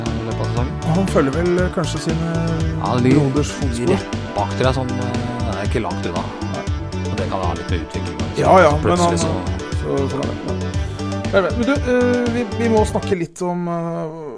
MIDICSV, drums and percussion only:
0, 0, Header, 1, 2, 480
1, 0, Start_track
1, 0, Key_signature, 2, "major"
1, 0, Tempo, 508475
1, 536, Time_signature, 4, 2, 24, 8
1, 12393, End_track
2, 0, Start_track
2, 0, Title_t, "Drums"
2, 56, Note_on_c, 9, 38, 114
2, 56, Note_on_c, 9, 42, 94
2, 150, Note_off_c, 9, 38, 0
2, 150, Note_off_c, 9, 42, 0
2, 296, Note_on_c, 9, 42, 67
2, 391, Note_off_c, 9, 42, 0
2, 416, Note_on_c, 9, 42, 66
2, 511, Note_off_c, 9, 42, 0
2, 536, Note_on_c, 9, 36, 117
2, 536, Note_on_c, 9, 42, 91
2, 631, Note_off_c, 9, 36, 0
2, 631, Note_off_c, 9, 42, 0
2, 776, Note_on_c, 9, 42, 64
2, 871, Note_off_c, 9, 42, 0
2, 896, Note_on_c, 9, 42, 66
2, 991, Note_off_c, 9, 42, 0
2, 1016, Note_on_c, 9, 38, 119
2, 1016, Note_on_c, 9, 42, 96
2, 1110, Note_off_c, 9, 38, 0
2, 1110, Note_off_c, 9, 42, 0
2, 1256, Note_on_c, 9, 36, 63
2, 1256, Note_on_c, 9, 42, 71
2, 1350, Note_off_c, 9, 36, 0
2, 1350, Note_off_c, 9, 42, 0
2, 1376, Note_on_c, 9, 42, 67
2, 1470, Note_off_c, 9, 42, 0
2, 1496, Note_on_c, 9, 36, 116
2, 1496, Note_on_c, 9, 42, 91
2, 1590, Note_off_c, 9, 36, 0
2, 1590, Note_off_c, 9, 42, 0
2, 1736, Note_on_c, 9, 42, 70
2, 1830, Note_off_c, 9, 42, 0
2, 1856, Note_on_c, 9, 42, 67
2, 1950, Note_off_c, 9, 42, 0
2, 1976, Note_on_c, 9, 38, 122
2, 1976, Note_on_c, 9, 42, 94
2, 2070, Note_off_c, 9, 38, 0
2, 2070, Note_off_c, 9, 42, 0
2, 2215, Note_on_c, 9, 42, 68
2, 2310, Note_off_c, 9, 42, 0
2, 2336, Note_on_c, 9, 42, 67
2, 2430, Note_off_c, 9, 42, 0
2, 2456, Note_on_c, 9, 36, 118
2, 2456, Note_on_c, 9, 42, 92
2, 2550, Note_off_c, 9, 36, 0
2, 2550, Note_off_c, 9, 42, 0
2, 2696, Note_on_c, 9, 42, 65
2, 2790, Note_off_c, 9, 42, 0
2, 2815, Note_on_c, 9, 42, 67
2, 2910, Note_off_c, 9, 42, 0
2, 2936, Note_on_c, 9, 38, 120
2, 2936, Note_on_c, 9, 42, 88
2, 3030, Note_off_c, 9, 38, 0
2, 3030, Note_off_c, 9, 42, 0
2, 3176, Note_on_c, 9, 36, 62
2, 3176, Note_on_c, 9, 42, 66
2, 3270, Note_off_c, 9, 36, 0
2, 3270, Note_off_c, 9, 42, 0
2, 3296, Note_on_c, 9, 42, 66
2, 3390, Note_off_c, 9, 42, 0
2, 3416, Note_on_c, 9, 36, 118
2, 3416, Note_on_c, 9, 42, 88
2, 3510, Note_off_c, 9, 36, 0
2, 3510, Note_off_c, 9, 42, 0
2, 3656, Note_on_c, 9, 42, 65
2, 3751, Note_off_c, 9, 42, 0
2, 3776, Note_on_c, 9, 42, 66
2, 3871, Note_off_c, 9, 42, 0
2, 3896, Note_on_c, 9, 38, 121
2, 3896, Note_on_c, 9, 42, 92
2, 3991, Note_off_c, 9, 38, 0
2, 3991, Note_off_c, 9, 42, 0
2, 4136, Note_on_c, 9, 42, 67
2, 4231, Note_off_c, 9, 42, 0
2, 4256, Note_on_c, 9, 42, 64
2, 4350, Note_off_c, 9, 42, 0
2, 4376, Note_on_c, 9, 36, 118
2, 4377, Note_on_c, 9, 42, 91
2, 4470, Note_off_c, 9, 36, 0
2, 4471, Note_off_c, 9, 42, 0
2, 4617, Note_on_c, 9, 42, 63
2, 4711, Note_off_c, 9, 42, 0
2, 4736, Note_on_c, 9, 42, 64
2, 4830, Note_off_c, 9, 42, 0
2, 4856, Note_on_c, 9, 38, 121
2, 4856, Note_on_c, 9, 42, 91
2, 4950, Note_off_c, 9, 38, 0
2, 4950, Note_off_c, 9, 42, 0
2, 5096, Note_on_c, 9, 36, 61
2, 5096, Note_on_c, 9, 42, 67
2, 5190, Note_off_c, 9, 36, 0
2, 5190, Note_off_c, 9, 42, 0
2, 5216, Note_on_c, 9, 42, 67
2, 5310, Note_off_c, 9, 42, 0
2, 5335, Note_on_c, 9, 42, 87
2, 5336, Note_on_c, 9, 36, 121
2, 5430, Note_off_c, 9, 36, 0
2, 5430, Note_off_c, 9, 42, 0
2, 5576, Note_on_c, 9, 42, 63
2, 5670, Note_off_c, 9, 42, 0
2, 5696, Note_on_c, 9, 42, 63
2, 5790, Note_off_c, 9, 42, 0
2, 5816, Note_on_c, 9, 38, 118
2, 5816, Note_on_c, 9, 42, 90
2, 5910, Note_off_c, 9, 38, 0
2, 5910, Note_off_c, 9, 42, 0
2, 6056, Note_on_c, 9, 42, 62
2, 6150, Note_off_c, 9, 42, 0
2, 6176, Note_on_c, 9, 42, 62
2, 6271, Note_off_c, 9, 42, 0
2, 6296, Note_on_c, 9, 36, 116
2, 6297, Note_on_c, 9, 42, 86
2, 6391, Note_off_c, 9, 36, 0
2, 6391, Note_off_c, 9, 42, 0
2, 6536, Note_on_c, 9, 42, 59
2, 6631, Note_off_c, 9, 42, 0
2, 6656, Note_on_c, 9, 42, 60
2, 6751, Note_off_c, 9, 42, 0
2, 6776, Note_on_c, 9, 38, 114
2, 6776, Note_on_c, 9, 42, 88
2, 6870, Note_off_c, 9, 38, 0
2, 6870, Note_off_c, 9, 42, 0
2, 7016, Note_on_c, 9, 36, 60
2, 7016, Note_on_c, 9, 42, 62
2, 7111, Note_off_c, 9, 36, 0
2, 7111, Note_off_c, 9, 42, 0
2, 7136, Note_on_c, 9, 42, 63
2, 7231, Note_off_c, 9, 42, 0
2, 7256, Note_on_c, 9, 36, 113
2, 7256, Note_on_c, 9, 42, 82
2, 7350, Note_off_c, 9, 42, 0
2, 7351, Note_off_c, 9, 36, 0
2, 7496, Note_on_c, 9, 42, 63
2, 7590, Note_off_c, 9, 42, 0
2, 7616, Note_on_c, 9, 42, 60
2, 7711, Note_off_c, 9, 42, 0
2, 7736, Note_on_c, 9, 38, 118
2, 7736, Note_on_c, 9, 42, 87
2, 7830, Note_off_c, 9, 38, 0
2, 7830, Note_off_c, 9, 42, 0
2, 7976, Note_on_c, 9, 42, 61
2, 8070, Note_off_c, 9, 42, 0
2, 8096, Note_on_c, 9, 42, 60
2, 8191, Note_off_c, 9, 42, 0
2, 8216, Note_on_c, 9, 42, 87
2, 8217, Note_on_c, 9, 36, 113
2, 8311, Note_off_c, 9, 36, 0
2, 8311, Note_off_c, 9, 42, 0
2, 8456, Note_on_c, 9, 42, 60
2, 8551, Note_off_c, 9, 42, 0
2, 8576, Note_on_c, 9, 42, 61
2, 8670, Note_off_c, 9, 42, 0
2, 8696, Note_on_c, 9, 38, 113
2, 8696, Note_on_c, 9, 42, 84
2, 8791, Note_off_c, 9, 38, 0
2, 8791, Note_off_c, 9, 42, 0
2, 8937, Note_on_c, 9, 36, 58
2, 8937, Note_on_c, 9, 42, 63
2, 9031, Note_off_c, 9, 36, 0
2, 9031, Note_off_c, 9, 42, 0
2, 9056, Note_on_c, 9, 42, 64
2, 9151, Note_off_c, 9, 42, 0
2, 9176, Note_on_c, 9, 42, 81
2, 9177, Note_on_c, 9, 36, 106
2, 9271, Note_off_c, 9, 36, 0
2, 9271, Note_off_c, 9, 42, 0
2, 9416, Note_on_c, 9, 42, 62
2, 9511, Note_off_c, 9, 42, 0
2, 9536, Note_on_c, 9, 42, 62
2, 9631, Note_off_c, 9, 42, 0
2, 9656, Note_on_c, 9, 38, 114
2, 9656, Note_on_c, 9, 42, 88
2, 9751, Note_off_c, 9, 38, 0
2, 9751, Note_off_c, 9, 42, 0
2, 9896, Note_on_c, 9, 42, 62
2, 9991, Note_off_c, 9, 42, 0
2, 10016, Note_on_c, 9, 42, 62
2, 10111, Note_off_c, 9, 42, 0
2, 10136, Note_on_c, 9, 42, 91
2, 10137, Note_on_c, 9, 36, 110
2, 10230, Note_off_c, 9, 42, 0
2, 10231, Note_off_c, 9, 36, 0
2, 10376, Note_on_c, 9, 42, 61
2, 10470, Note_off_c, 9, 42, 0
2, 10496, Note_on_c, 9, 42, 63
2, 10590, Note_off_c, 9, 42, 0
2, 10616, Note_on_c, 9, 38, 109
2, 10616, Note_on_c, 9, 42, 87
2, 10711, Note_off_c, 9, 38, 0
2, 10711, Note_off_c, 9, 42, 0
2, 10856, Note_on_c, 9, 42, 63
2, 10857, Note_on_c, 9, 36, 56
2, 10951, Note_off_c, 9, 36, 0
2, 10951, Note_off_c, 9, 42, 0
2, 10977, Note_on_c, 9, 42, 67
2, 11071, Note_off_c, 9, 42, 0
2, 11097, Note_on_c, 9, 36, 111
2, 11097, Note_on_c, 9, 42, 84
2, 11191, Note_off_c, 9, 36, 0
2, 11191, Note_off_c, 9, 42, 0
2, 11336, Note_on_c, 9, 42, 66
2, 11431, Note_off_c, 9, 42, 0
2, 11456, Note_on_c, 9, 42, 63
2, 11551, Note_off_c, 9, 42, 0
2, 11576, Note_on_c, 9, 38, 114
2, 11576, Note_on_c, 9, 42, 87
2, 11671, Note_off_c, 9, 38, 0
2, 11671, Note_off_c, 9, 42, 0
2, 11816, Note_on_c, 9, 42, 65
2, 11911, Note_off_c, 9, 42, 0
2, 11936, Note_on_c, 9, 42, 62
2, 12031, Note_off_c, 9, 42, 0
2, 12056, Note_on_c, 9, 36, 113
2, 12056, Note_on_c, 9, 42, 92
2, 12150, Note_off_c, 9, 42, 0
2, 12151, Note_off_c, 9, 36, 0
2, 12296, Note_on_c, 9, 42, 64
2, 12391, Note_off_c, 9, 42, 0
2, 12393, End_track
0, 0, End_of_file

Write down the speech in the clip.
i løpet av sesongen. Og han følger vel eh, kanskje sine Ja, broders fotspor. Rett bak, tror jeg. Sånn, det er ikke langt unna. Nei. Og det kan ha litt med utvikling og litt Ja, sånn, ja, så men han så så, Sånn er det. Men, men, men du, eh, vi, vi må snakke litt om, eh,